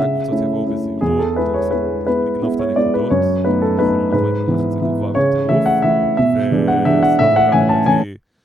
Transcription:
0.00 0.31 C#3 soft
0.00 1.01 E5 medium
0.31 0.63 A3 soft
0.31 0.63 C#4 soft
0.31 0.63 E4 soft
0.67 0.98 A3 soft
0.67 0.98 C#4 soft
0.67 0.98 E4 soft
1.01 1.36 E2 medium
1.01 1.19 G#4 medium
1.19 1.37 A4 medium
1.36 1.69 G#3 soft
1.36 1.69 B3 soft
1.36 1.69 E4 soft
1.36 1.54 B4 medium
1.54 1.72 C#5 medium
1.71 2.03 G#3 soft
1.71 2.03 B3 soft
1.71 2.04 E4 soft
1.71 2.05 B4 medium
2.07 2.38 G#3 soft
2.07 2.39 B3 soft
2.07 2.39 E4 soft
2.07 2.59 B4 medium
2.42 2.73 G#3 soft
2.42 2.73 B3 soft
2.42 2.74 E4 soft
2.59 2.77 C#5 medium
2.76 3.08 G#3 soft
2.76 3.08 B3 soft
2.76 3.08 E4 soft
2.76 2.94 D5 medium
2.94 3.11 B4 medium
3.10 3.45 F#2 medium
3.10 3.45 C#5 medium
3.45 3.76 A3 soft
3.45 3.77 B3 soft
3.45 3.77 D#4 soft
3.45 3.62 B4 medium
3.62 3.79 A4 medium
3.79 4.10 A3 soft
3.79 4.11 B3 soft
3.79 4.11 D#4 soft
3.79 4.11 B4 medium
4.12 4.46 G#2 medium
4.12 5.15 B4 medium
4.48 4.78 E3 soft
4.48 4.79 B3 soft
4.48 4.79 E4 soft
4.81 5.12 E3 soft
4.81 5.13 B3 soft
4.81 5.13 E4 soft
5.15 5.49 C#3 medium
5.15 5.49 C#5 medium
5.49 5.80 E3 soft
5.49 5.80 A3 soft
5.49 5.80 E4 soft
5.49 5.66 E5 medium
5.66 5.83 F#5 medium
5.82 6.14 E3 soft
5.82 6.14 A3 soft
5.82 6.15 E4 soft
5.82 6.16 E5 medium
6.17 6.51 B2 medium
6.17 6.68 E5 medium
6.51 6.82 E3 soft
6.51 6.82 G#3 soft
6.51 6.83 D4 medium
6.68 6.85 F#5 medium
6.85 7.16 E3 soft
6.85 7.16 G#3 soft
6.85 7.16 D4 soft
6.85 7.02 E5 medium
7.03 7.19 F#5 medium
7.19 7.52 A2 medium
7.19 7.36 E5 medium
7.36 7.53 F#5 medium
7.52 7.83 E3 soft
7.52 7.84 A3 soft
7.52 7.84 C#4 soft
7.52 7.69 G#5 medium
7.69 7.86 A5 medium
7.86 8.05 E3 soft
7.86 8.05 A3 soft
7.86 8.05 C#4 medium
7.86 8.05 G#5 medium

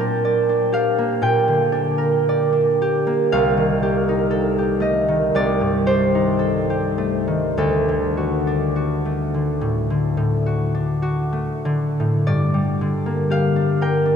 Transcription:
0.00 1.21 A#2 medium
0.00 0.97 A#3 soft
0.00 0.48 D4 medium
0.00 1.97 A#4 soft
0.00 1.21 G5 medium
0.25 2.28 D5 medium
0.49 1.71 D4 soft
0.72 2.80 G4 soft
0.72 1.60 F5 medium
0.98 3.06 A#3 soft
1.22 3.34 A#2 medium
1.22 5.13 G5 medium
1.48 3.34 D3 soft
1.72 2.51 D4 soft
1.98 3.33 A#4 soft
2.29 3.36 D5 medium
2.53 3.34 D4 soft
2.82 3.81 G4 medium
3.07 3.36 A#3 soft
3.32 5.34 C2 medium
3.32 5.92 F5 loud
3.57 5.07 D#3 soft
3.83 4.57 G4 soft
4.09 6.14 D#4 soft
4.31 6.38 A4 medium
4.58 5.86 G4 soft
4.80 6.97 A3 soft
4.80 7.60 D#5 medium
5.08 7.26 D#3 soft
5.35 7.61 C2 medium
5.35 6.25 D5 medium
5.61 7.61 G2 soft
5.86 6.69 G4 soft
5.86 7.61 C5 medium
6.15 7.62 D#4 soft
6.39 7.57 A4 medium
6.70 7.61 G4 soft
6.98 9.04 A3 soft
7.28 7.61 D#3 soft
7.57 11.47 D2 medium
7.57 11.48 A4 medium
7.89 9.33 D3 soft
8.17 8.75 F#4 soft
8.47 10.73 D4 soft
8.76 10.45 F#4 soft
9.05 11.31 A3 soft
9.34 9.89 D3 soft
9.61 10.16 A2 soft
9.90 11.64 D3 soft
10.17 11.99 A2 soft
10.46 11.01 F#4 soft
10.75 13.55 D4 soft
11.02 12.31 F#4 soft
11.33 12.31 A3 soft
11.65 12.31 D3 soft
12.00 12.32 A2 soft
12.27 14.15 G2 medium
12.27 14.15 D5 medium
12.54 14.15 G3 soft
12.81 14.15 D3 soft
13.06 14.15 A#3 soft
13.30 14.15 G4 soft
13.30 14.15 F5 medium
13.56 14.04 D4 soft
13.81 14.15 A#4 soft
13.81 14.15 G5 medium
14.06 14.15 D4 soft

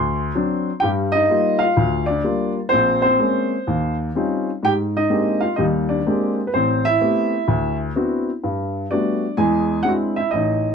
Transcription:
0.00 0.29 D2 medium
0.00 0.71 C6 medium
0.35 0.69 F#3 soft
0.35 0.69 C4 soft
0.35 0.69 D4 medium
0.80 1.24 G2 medium
0.80 1.24 G3 medium
0.80 0.89 G4 medium
0.80 0.87 G5 medium
1.12 1.59 D#4 medium
1.12 1.62 D#5 medium
1.30 1.63 G3 soft
1.30 1.63 A#3 soft
1.30 1.62 F4 soft
1.59 2.04 F5 medium
1.63 2.07 F4 medium
1.77 2.18 D2 medium
2.06 2.52 D5 medium
2.10 2.54 D4 medium
2.24 2.58 G3 soft
2.24 2.58 A#3 soft
2.24 2.58 F4 medium
2.69 3.14 A#1 medium
2.69 3.02 C4 medium
2.69 3.00 C5 medium
3.02 3.18 C4 medium
3.02 3.94 C5 medium
3.19 3.53 G#3 soft
3.19 3.53 A#3 soft
3.19 3.53 C4 soft
3.19 3.53 C#4 soft
3.67 4.08 D#2 medium
4.15 4.49 G3 soft
4.15 4.49 C4 soft
4.15 4.49 C#4 soft
4.15 4.49 D#4 soft
4.15 4.49 F4 medium
4.63 5.04 G#2 medium
4.63 4.71 G4 medium
4.63 4.72 G5 medium
4.97 5.40 D#4 medium
4.97 5.40 D#5 medium
5.10 5.43 G#3 soft
5.10 5.43 A#3 soft
5.10 5.43 C4 soft
5.10 5.43 D4 soft
5.10 5.44 G4 soft
5.41 5.56 F4 medium
5.41 5.57 F5 medium
5.56 5.99 D#2 medium
5.56 5.99 G3 medium
5.56 5.65 D#4 medium
5.56 5.63 D#5 medium
5.89 6.05 D4 medium
5.89 6.33 D5 medium
6.06 6.39 G#3 medium
6.06 6.39 A#3 soft
6.06 6.39 C4 soft
6.06 6.39 D4 soft
6.06 6.39 G4 medium
6.47 6.51 B4 medium
6.54 6.94 A1 medium
6.54 6.84 C4 medium
6.54 6.83 C5 medium
6.85 7.76 E4 medium
6.85 7.76 E5 loud
7.01 7.34 A3 soft
7.01 7.34 B3 soft
7.01 7.34 C4 soft
7.01 7.34 G4 soft
7.48 7.89 D2 medium
7.96 8.29 B3 soft
7.96 8.29 C4 soft
7.96 8.29 D4 soft
7.96 8.29 E4 soft
7.96 8.29 F#4 medium
8.44 8.84 G2 medium
8.91 9.24 G3 soft
8.91 9.24 A3 soft
8.91 9.24 B3 soft
8.91 9.36 D4 medium
8.91 9.24 F#4 medium
8.91 9.39 D5 medium
9.37 9.79 E2 medium
9.37 9.79 G#3 medium
9.37 9.83 G#4 medium
9.37 9.86 G#5 medium
9.83 10.18 G#3 soft
9.83 10.18 C4 soft
9.83 10.18 D4 soft
9.83 10.19 E4 medium
9.83 9.90 F#5 medium
9.88 9.95 F#4 medium
10.16 10.33 E4 medium
10.16 10.31 E5 medium
10.31 10.74 A1 medium
10.31 10.74 D#5 medium
10.36 10.74 D#4 medium

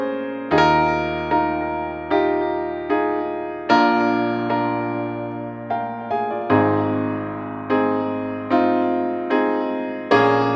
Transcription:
0.00 0.46 A#1 medium
0.00 0.46 A#2 medium
0.00 0.52 C#4 medium
0.00 0.52 G#4 medium
0.00 0.53 A#4 loud
0.00 0.47 C5 medium
0.51 3.67 D#2 medium
0.51 3.67 D#3 medium
0.51 1.27 D#4 loud
0.51 1.27 F4 medium
0.51 0.58 G#4 medium
0.58 1.30 A#4 loud
1.31 2.07 D#4 medium
1.31 2.07 F4 medium
1.31 2.07 A#4 medium
2.10 2.87 D#4 medium
2.10 2.87 F4 medium
2.10 2.87 G4 medium
2.90 3.66 D#4 medium
2.90 3.66 F4 medium
2.90 3.66 G#4 medium
3.69 6.46 A#1 medium
3.69 6.46 A#2 medium
3.69 4.46 D4 loud
3.69 4.46 F4 loud
3.69 4.46 A#4 loud
4.49 5.26 D4 medium
4.49 5.26 F4 medium
4.49 5.26 A#4 medium
5.70 6.09 A#4 medium
5.70 6.08 F5 medium
5.70 6.08 G5 medium
6.11 6.30 G#4 medium
6.11 6.30 F5 medium
6.11 6.87 G#5 medium
6.31 6.69 F4 medium
6.31 6.69 D5 medium
6.50 9.66 G#1 medium
6.50 9.66 G#2 medium
6.50 7.64 C4 medium
6.50 7.64 D#4 medium
6.50 7.64 G#4 medium
7.70 8.46 C4 medium
7.70 8.46 D#4 medium
7.70 8.46 G#4 medium
8.50 9.26 C4 medium
8.50 9.27 D#4 medium
8.50 9.27 F4 loud
9.30 10.06 C4 medium
9.30 10.07 D#4 medium
9.30 10.07 G#4 medium
10.11 10.55 A#1 medium
10.11 10.55 A#2 medium
10.11 10.55 A#3 loud
10.11 10.55 C#4 medium
10.11 10.55 G#4 loud

